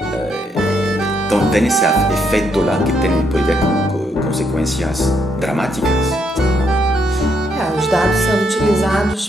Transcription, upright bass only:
0.01 0.25 A1 medium
0.58 1.37 G1 medium
1.41 1.64 D2 loud
1.96 2.58 G1 loud
2.59 2.65 A1 soft
2.65 2.71 A#1 medium
2.72 2.78 B1 medium
2.79 3.58 C2 medium
3.62 3.85 G1 loud
4.16 4.95 C2 loud
4.99 5.78 C2 medium
5.83 6.06 C2 loud
6.38 7.17 C2 loud
7.21 8.00 D2 medium
8.04 8.27 A1 loud
8.59 9.14 D2 medium

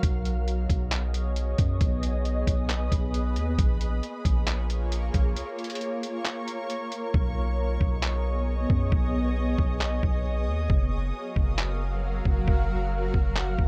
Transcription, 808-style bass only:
0.03 0.67 B1 loud
0.70 1.55 B1 loud
1.59 1.80 F#2 loud
1.81 2.45 B1 loud
2.47 2.90 B1 loud
2.92 3.38 B1 loud
3.36 3.58 D#2 loud
3.59 4.01 A#1 loud
4.25 5.11 A#1 loud
5.14 5.36 A#1 loud
7.14 7.78 B1 loud
7.81 8.66 B1 loud
8.70 8.91 F#2 loud
8.92 9.56 B1 loud
9.59 10.01 B1 medium
10.03 10.49 B1 loud
10.48 10.69 D#2 loud
10.70 11.12 F#1 loud
11.36 12.22 F#1 loud
12.25 12.47 F#1 loud
12.48 13.12 F#1 loud
13.14 13.57 F#1 medium
13.59 13.68 F#1 loud

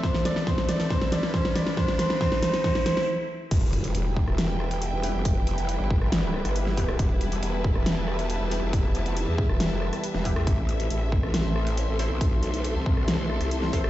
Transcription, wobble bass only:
3.51 3.93 E1 loud
3.95 4.26 E1 loud
4.27 4.47 E1 loud
4.49 4.91 E1 loud
4.93 5.13 E1 loud
5.14 5.78 F1 loud
5.80 6.43 G1 medium
6.45 6.97 G1 loud
6.99 7.41 E1 loud
7.43 7.74 E1 loud
7.75 7.95 E1 loud
7.97 8.39 E1 medium
8.40 8.61 E1 loud
8.62 9.26 F1 medium
9.28 9.48 E2 medium
9.49 9.69 E1 loud
9.71 9.91 F1 loud
10.14 10.34 E1 loud
10.36 10.45 E2 medium
10.47 10.89 A1 loud
10.90 11.21 A1 loud
11.23 11.43 A1 loud
11.45 11.87 A1 loud
11.88 12.08 A1 loud
12.10 12.74 B1 loud
12.75 13.20 C2 medium
13.20 13.39 B1 medium
13.41 13.89 C2 loud

